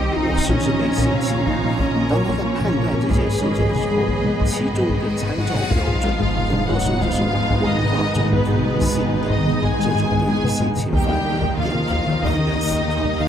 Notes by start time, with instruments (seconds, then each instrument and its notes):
Already playing: double bass section C2, ambient pad D#3 C4 D#4 G4, viola section C4 D#4, french horn section G4, cello section G4, violin section D#5 G5
0.00 analog synth bass C2, synth arpeggio sound D#3
0.16 analog synth bass C2, synth arpeggio sound C3, cello section D#4, french horn section D#4
0.33 analog synth bass C2, synth arpeggio sound C4
0.48 double bass section A#1, analog synth bass A#2, ambient pad F3 A#3 A#4 C#5, synth arpeggio sound A#3, cello section C#4, french horn section C#4, viola section C#4 F4, violin section C#5 A#5, taiko
0.66 analog synth bass A#2, synth arpeggio sound A#4
0.81 analog synth bass A#3, synth arpeggio sound F4
0.98 analog synth bass A#2, synth arpeggio sound A#3, taiko
1.14 analog synth bass A#2, violin section F5, taiko mid
1.31 analog synth bass A#3, synth arpeggio sound F4, taiko mid
1.47 analog synth bass A#2, synth arpeggio sound A#3, cello section D#4, french horn section D#4, violin section F5, taiko
1.63 analog synth bass A#3, synth arpeggio sound F4, taiko mid
1.79 analog synth bass A#2, synth arpeggio sound A#3, cello section C#4, french horn section C#4, violin section D#5, taiko
1.96 analog synth bass A#3
2.12 analog synth bass A#2, synth arpeggio sound A#4, violin section C#5
2.28 analog synth bass A#2, synth arpeggio sound A#3, taiko
2.44 analog synth bass A#3, cello section C#4, french horn section C#4, synth arpeggio sound F4
2.61 analog synth bass A#2, synth arpeggio sound C#4, taiko mid
2.77 analog synth bass A#2, synth arpeggio sound A#3
2.94 analog synth bass A#2, synth arpeggio sound A#4, taiko mid
3.09 double bass section G#1, analog synth bass G#2, ambient pad D#3 B3 G#4 D#5, synth arpeggio sound G#3, cello section G#4, viola section G#4, french horn section G#4, violin section B4 D#5 B5, taiko, cymbal swell
3.26 analog synth bass G#2, synth arpeggio sound G#4
3.42 analog synth bass G#3, synth arpeggio sound D#4
3.58 analog synth bass G#2, synth arpeggio sound G#3, taiko
3.75 analog synth bass G#2, viola section B3, taiko mid
3.91 analog synth bass G#3, synth arpeggio sound D#4, taiko mid
4.08 analog synth bass G#2, synth arpeggio sound G#3, taiko
4.24 analog synth bass G#3, synth arpeggio sound D#4, taiko mid
4.40 analog synth bass G#2, synth arpeggio sound G#3, taiko
4.57 analog synth bass G#3
4.73 analog synth bass G#2, synth arpeggio sound G#4
4.89 analog synth bass G#2, synth arpeggio sound G#3, taiko
5.05 analog synth bass G#3, synth arpeggio sound D#4
5.22 analog synth bass G#2, synth arpeggio sound B3, taiko mid
5.38 analog synth bass G#2, french horn section F#3, synth arpeggio sound G#3, violin section F#4 F#5
5.54 analog synth bass G#2, synth arpeggio sound G#4, taiko mid
5.70 double bass section G#1, cello section G#2, analog synth bass G#2, ambient pad D#3 B3 G#4 D#5, french horn section F3, synth arpeggio sound G#3, viola section B3 D#4, violin section F4 F5, taiko, sub drop
5.87 analog synth bass G#2, synth arpeggio sound G#4
6.03 analog synth bass G#3, synth arpeggio sound D#4
6.19 analog synth bass G#2, synth arpeggio sound G#3, taiko
6.36 analog synth bass G#2, taiko mid
6.53 analog synth bass G#3, synth arpeggio sound D#4, taiko mid
6.68 analog synth bass G#2, french horn section F#3, synth arpeggio sound G#3, violin section F#4 F#5, taiko
6.85 analog synth bass G#3, synth arpeggio sound D#4, taiko mid
7.01 analog synth bass G#2, french horn section F3, synth arpeggio sound G#3, violin section F4 F5, taiko
7.18 analog synth bass G#3
7.34 analog synth bass G#2, synth arpeggio sound G#4
7.51 analog synth bass G#2, synth arpeggio sound G#3, taiko
7.66 french horn section D#3, analog synth bass G#3, violin section D#4 D#5, synth arpeggio sound D#4
7.83 analog synth bass G#2, synth arpeggio sound B3, taiko mid
7.99 analog synth bass G#2, synth arpeggio sound G#3
8.16 analog synth bass G#2, synth arpeggio sound G#4, taiko mid
8.31 analog synth bass G#2, french horn section B2, synth arpeggio sound G#3, violin section B3 B4, taiko
8.49 analog synth bass G#2, synth arpeggio sound G#4
8.65 analog synth bass G#3, synth arpeggio sound D#4
8.81 analog synth bass G#2, synth arpeggio sound G#3, taiko
8.97 analog synth bass G#2, taiko mid
9.14 analog synth bass G#3, synth arpeggio sound D#4, taiko mid
9.30 analog synth bass G#2, french horn section D#3, synth arpeggio sound G#3, violin section D#4 D#5, taiko
9.46 analog synth bass G#3, synth arpeggio sound D#4, taiko mid
9.62 analog synth bass G#2, synth arpeggio sound G#3, french horn section G#3, violin section G#4 G#5, taiko
9.79 analog synth bass G#3
9.95 analog synth bass G#2, synth arpeggio sound G#4
10.12 analog synth bass G#2, synth arpeggio sound G#3, taiko
10.28 french horn section G#3, analog synth bass G#3, synth arpeggio sound D#4, violin section G#4 G#5
10.44 analog synth bass G#2, synth arpeggio sound B3, taiko mid
10.60 analog synth bass G#2, synth arpeggio sound G#3
10.77 analog synth bass G#2, synth arpeggio sound G#4, taiko mid
10.92 analog synth bass D#2, double bass section D#2, cello section D#3, synth arpeggio sound D#3, ambient pad D#3 A#3 G4 D#5, french horn section G3, viola section A#3 D#4, violin section G4 G5, taiko
11.09 analog synth bass D#2, synth arpeggio sound D#4
11.25 analog synth bass D#3, synth arpeggio sound A#3
11.41 analog synth bass D#2, synth arpeggio sound D#3, taiko
11.57 analog synth bass D#2, french horn section F3, violin section F4 F5, taiko mid
11.74 analog synth bass D#3, synth arpeggio sound A#3, taiko mid
11.90 analog synth bass D#2, synth arpeggio sound D#3, taiko
12.07 analog synth bass D#3, synth arpeggio sound A#3, taiko mid
12.23 analog synth bass D#2, synth arpeggio sound D#3, french horn section D#3, violin section D#4 D#5, taiko
12.39 analog synth bass D#3
12.56 analog synth bass D#2, synth arpeggio sound D#4
12.71 analog synth bass D#2, synth arpeggio sound D#3, taiko
12.88 analog synth bass D#3, synth arpeggio sound A#3
13.04 analog synth bass D#2, synth arpeggio sound G3, taiko mid
13.20 analog synth bass D#2, synth arpeggio sound D#3, french horn section F3, violin section F4 F5